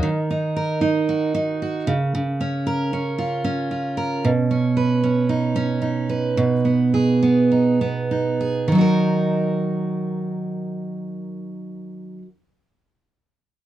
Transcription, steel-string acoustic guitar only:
\new Staff \with { instrumentName = "Steel-string acoustic guitar" } { \time 4/4 \key ees \minor \tempo 4 = 108 ees8 ees'8 bes'8 ees'8 ges'8 ees'8 ges'8 des8 | des8 des'8 bes'8 des'8 f'8 des'8 f'8 bes'8 | b,8 cis'8 b'8 cis'8 dis'8 cis'8 dis'8 b'8 | ces8 ces'8 aes'8 ces'8 ees'8 ces'8 ees'8 aes'8 |
<ees ges ees' ges' bes'>1~ | <ees ges ees' ges' bes'>1 | }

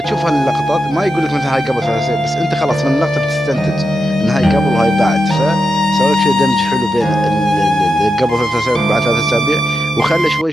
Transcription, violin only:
\new Staff \with { instrumentName = "Violin" } { \time 4/4 \key ees \major \tempo 4 = 69 aes''4 g''4 f''4 d''4 | ees''4 g''4 bes''2 | aes''4. c'''8 d'''4. c'''8 | }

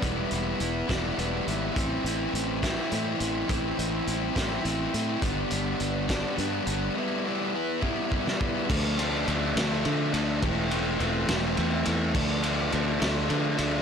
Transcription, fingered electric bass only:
\new Staff \with { instrumentName = "Fingered electric bass" } { \clef bass \time 6/8 \key a \minor \tempo 4. = 69 e,,8 e,,8 e,,8 e,,8 e,,8 gis,,8 | a,,8 a,,8 a,,4 a,8 a,,8 | a,,8 a,,8 a,,8 a,,8 a,,8 a,8 | g,,8 g,,8 g,,4 g,8 g,,8 |
r2. | d,4 d,8 d,8 d8 d,8 | e,,4 e,,8 e,,8 e,8 e,8 | d,4 d,8 d,8 d8 d,8 | }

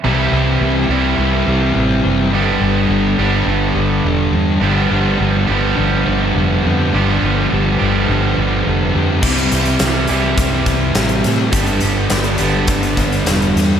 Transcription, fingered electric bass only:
\new Staff \with { instrumentName = "Fingered electric bass" } { \clef bass \time 4/4 \key g \major \tempo 4 = 104 c,8 c,8 c,8 c,8 c,8 c,8 a,,8 fis,,8 | g,,8 g,,8 g,,8 g,,8 g,,8 g,,8 e,,8 e,8 | g,,8 g,,8 g,,8 g,,8 g,,8 g,,8 f,,8 f,8 | g,,8 g,,8 g,,8 g,,8 g,,8 g,,8 f,,8 f,8 |
c,8 c,8 c,8 c,8 c,8 c,8 a,,8 a,8 | g,,8 g,,8 g,,8 g,,8 g,,8 g,,8 e,,8 e,8 | }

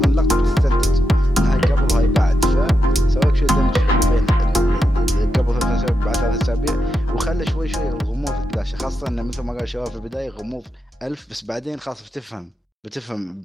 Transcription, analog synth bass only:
\new Staff \with { instrumentName = "Analog synth bass" } { \clef bass \time 4/4 \key f \minor \tempo 4 = 113 r8 f,,8 r8 f,,8 r8 f,,8 r8 f,,8 | r8 f,,8 r8 f,,8 r8 f,,8 r8 f,,8 | r8 f,,8 r8 f,,8 r8 f,,8 r8 f,,8 | r8 f,,8 r8 f,,8 r8 f,,8 r8 f,,8 |
r8 f,,8 r8 f,,8 r8 f,,8 r8 f,,8 | r8 f,,8 r8 f,,8 r8 f,,8 r8 f,,8 | }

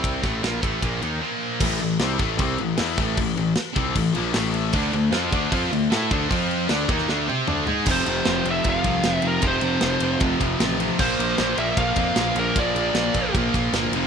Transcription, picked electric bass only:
\new Staff \with { instrumentName = "Picked electric bass" } { \clef bass \time 4/4 \key a \phrygian \tempo 4 = 154 c,8 a,,8 bes,,8 a,,8 bes,,8 dis,8 r4 | a,,8 a,,8 c,8 a,,8 c,8 a,,8 e,8 a,,8 | a,,8 a,,8 r8 c,8 a,,8 bes,,8 a,,4 | d,8 d,8 f,8 d,8 f,8 d,8 a,8 d,8 |
f,4 d,8 dis,8 d,8 c8 d,8 gis,8 | f,,8 f,,8 f,,8 f,,8 f,,8 c,8 f,,8 f,,8 | f,,8 f,,8 f,,8 f,,8 f,,8 f,,8 a,,4 | bes,,8 bes,,8 bes,,8 bes,,8 bes,,8 f,8 bes,,8 bes,,8 |
bes,,8 bes,,8 bes,,8 bes,,8 bes,,8 bes,,8 g,,8 f,,8 | }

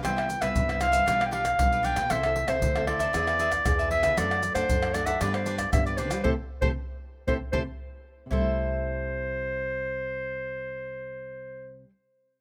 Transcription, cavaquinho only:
\new Staff \with { instrumentName = "Cavaquinho" } { \time 4/4 \key c \major \tempo 4 = 116 <g' b' c'' e''>16 <b' c'' e''>16 r16 <b' c'' e''>8 <b' c'' e''>16 <g' b' c'' e''>16 <b' c'' e''>16 <d' g' b' f''>16 <g' b' f''>16 <d' g' b' f''>16 r8 <g' b' f''>16 <d' g' b' f''>16 <g' b'>16 | <e' a' c'' e''>16 <a' c'' e''>16 r16 <a' c'' e''>8 <a' c'' e''>16 <e' a' c'' e''>16 <a' c'' e''>16 <e' gis' b' e''>16 <gis' b' e''>16 <e' gis' b' e''>16 r8 <gis' b' e''>16 <e' gis' b' e''>16 <gis' b' e''>16 | <d' a' d'' fis''>16 <a' d'' fis''>16 r16 <a' d'' fis''>8 <a' d'' fis''>16 <d' a' d'' fis''>16 <a' d'' fis''>16 <d' g' b' d''>16 <g' b' d''>16 <d' g' b' d''>16 r8 <g' b' d''>16 <d' g' b' d''>16 <g' b' d''>16 | <g' a' c''>16 r8 <g' a' c''>16 r4 <g' a' c''>16 r16 <g' a' c''>16 r4 r16 |
<e' a' c'' e''>1~ | <e' a' c'' e''>1 | }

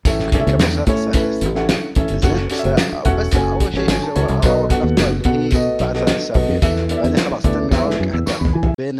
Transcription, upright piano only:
<<
  \new Staff \with { instrumentName = "Upright piano" } { \time 4/4 \key a \major \tempo 4 = 110 << { r1 | r4. e''8 fis''4 gis''16 a''16 a''8 | r1 | r2 r8. e'''16 cis'''16 b''16 gis''16 e''16 | } \\ { <cis' e' a' e''>16 r16 <cis' e' a' d'' e''>8. r16 <cis' e' a' cis''>16 r16 <cis' e' a' b'>8 r16 <cis' e' a' fis''>8 r16 <cis' e' a' e''>16 r16 | <cis' fis' a' fis''>16 r16 <cis' fis' a' d'' e''>8. r16 <cis' fis' a' fis''>16 r16 <cis' fis' a' gis''>8 r16 <cis' fis' a' cis''>8 r16 <cis' fis' a' cis''>16 r16 | <b fis' a' dis''>16 r16 <b fis' a' fis''>8. r16 <b fis' a' fis''>16 r16 <b fis' a' dis''>8 r16 <b fis' a' dis''>8 r16 <b fis' a' dis''>16 r16 | <b e' a' e''>16 r16 <b e' a' d'' e''>8. r16 <b e' a' d''>16 r16 <b e' gis' e''>8 r4. | } >> }
  \new Staff \with { instrumentName = "Upright piano" } { \clef bass \time 4/4 \key a \major a,4. r2 r8 | r1 | b,4. r2 r8 | e4. r8 e4. r8 | }
>>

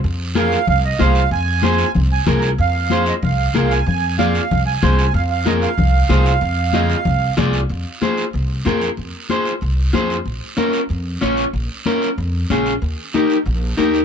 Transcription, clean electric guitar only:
\new Staff \with { instrumentName = "Clean electric guitar" } { \time 4/4 \key f \dorian \tempo 4 = 188 r4 <f' aes' bes'>8 r4. <f' aes' c''>8 r8 | r4 <f' aes' c''>8 r4. <f' aes' bes'>8 r8 | r4 <f' aes' c''>8 r4. <f' aes' bes'>8 r8 | r4 <f' aes' d''>8 r4. <f' aes' c''>8 r8 |
r4 <f' aes' bes'>8 r4. <f' aes' c''>8 r8 | r4 <f' aes' ees''>8 r4. <f' aes' d''>8 r8 | \key f \minor r4 <f' aes' c''>8 r4. <f' aes' bes'>8 r8 | r4 <f' aes' c''>8 r4. <f' aes' c''>8 r8 |
r4 <des' f' bes'>8 r4. <des' f' des''>8 r8 | r4 <des' f' bes'>8 r4. <des' f' aes'>8 r8 | r4 <ees' g' bes'>8 r4. <ees' g' bes'>8 r8 | }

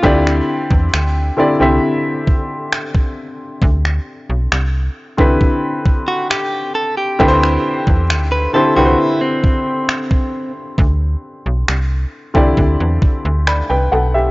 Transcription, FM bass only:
\new Staff \with { instrumentName = "FM bass" } { \clef bass \time 4/4 \key d \phrygian \tempo 4 = 67 d,8 r16 e,16 d,8 r16 c,16 r2 | d,8 r16 b,,16 c,8 r16 c,16 r2 | d,8 r16 e,16 d,8 r16 c,16 r2 | d,8 r16 b,,16 c,8 r16 c,16 d,16 e,16 r16 d,8 c,16 b,,8 | }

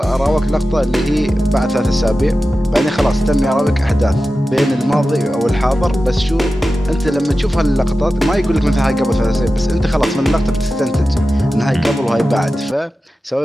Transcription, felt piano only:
\new Staff \with { instrumentName = "Felt piano" } { \clef bass \time 4/4 \key f \minor \tempo 4 = 132 f8 aes8 f8 f8 f8 aes8 aes8 c'8 | f8 aes8 f8 f8 f8 aes8 aes8 c'8 | des8 aes8 des8 des8 des8 aes8 aes8 des'8 | ges8 bes8 ges8 ges8 ges8 bes8 bes8 des'8 |
f8 aes8 f8 f8 f8 aes8 aes8 c'8 | f8 aes8 f8 f8 f8 aes8 aes8 c'8 | des8 aes8 des8 des8 des8 aes8 aes8 des'8 | }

